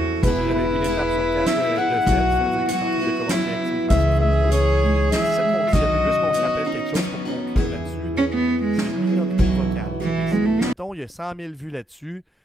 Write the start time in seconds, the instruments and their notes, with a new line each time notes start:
Already playing: upright bass E2, felt piano E3 C4 E4 A4, steel-string acoustic guitar E3 A3 C4 E4 A4, cello F#4
0.23 upright bass E1, steel-string acoustic guitar E3 B3 E4, felt piano B3 G#4, cello E4, flugelhorn B4, kick, closed hi-hat
0.27 steel-string acoustic guitar G#4
0.54 felt piano E4, flugelhorn B4
0.84 steel-string acoustic guitar E3 B3 E4, felt piano B3, closed hi-hat
0.88 steel-string acoustic guitar G#4
1.16 felt piano E4
1.46 steel-string acoustic guitar E3 B3 E4 G#4, felt piano B3, flugelhorn E5, snare, closed hi-hat
1.76 steel-string acoustic guitar B3 E4 G#4, felt piano E4, flugelhorn F#5
2.06 upright bass B1, steel-string acoustic guitar B2 E3 B3 E4 F#4, felt piano F#3 E4, cello F#4, kick, closed hi-hat
2.37 felt piano B3
2.68 steel-string acoustic guitar E3 B3 E4 F#4, felt piano F#3, cello F#4, closed hi-hat
2.99 felt piano B3, steel-string acoustic guitar E4 F#4
3.03 steel-string acoustic guitar B3
3.29 steel-string acoustic guitar E3 B3 E4 F#4, felt piano F#3, cello E4, snare, closed hi-hat
3.61 felt piano B3
3.89 upright bass C#2, steel-string acoustic guitar C#3 E3 C#4, felt piano E3, cello G#4, flugelhorn E5, kick, closed hi-hat
3.93 steel-string acoustic guitar G#4
4.21 felt piano G#3, flugelhorn E5
4.51 steel-string acoustic guitar E3 C#4 D#4 G#4, felt piano E3, flugelhorn C#5, closed hi-hat
4.82 felt piano G#3, steel-string acoustic guitar C#4 D#4 G#4
5.12 steel-string acoustic guitar E3 C#4, felt piano E3, flugelhorn E5, snare, closed hi-hat
5.16 steel-string acoustic guitar G#4
5.44 felt piano G#3
5.67 cello F4
5.73 upright bass B1, steel-string acoustic guitar B2 F#3 C#4 D#4 F#4, felt piano D#3 F#4, cello F#4, flugelhorn D#5, kick, closed hi-hat
6.05 felt piano C#4
6.33 steel-string acoustic guitar F#3 C#4 D#4 F#4, felt piano B3, cello F#4, closed hi-hat
6.65 felt piano C#4, steel-string acoustic guitar C#4 D#4 F#4, cello D#4
6.94 steel-string acoustic guitar F#3 C#4 D#4 F#4, felt piano B3, cello B3, snare, closed hi-hat
7.25 felt piano C#4, steel-string acoustic guitar C#4 D#4 F#4
7.55 upright bass E2, felt piano E3 G#4, steel-string acoustic guitar E3 B3 E4 G#4, kick, ride
7.86 felt piano E4
8.16 steel-string acoustic guitar E3 B3 E4 G#4, cello C#4, felt piano G#4, ride
8.34 cello B3
8.48 felt piano B3
8.63 cello G#3
8.76 steel-string acoustic guitar E3 B3 E4 G#4, felt piano E4, snare
8.95 cello F#3
9.07 felt piano B3, steel-string acoustic guitar E4 G#4
9.11 steel-string acoustic guitar B3
9.27 cello F#3
9.38 upright bass B1, steel-string acoustic guitar B2 E3 B3 E4 F#4, felt piano E3 F#4, kick, ride
9.69 felt piano E4
10.00 steel-string acoustic guitar E3 B3 E4 F#4, cello E3, felt piano F#4, ride
10.31 cello G#3, felt piano B3
10.46 cello A3
10.60 steel-string acoustic guitar E3 B3 E4, cello B3, felt piano E4, snare
10.65 steel-string acoustic guitar F#4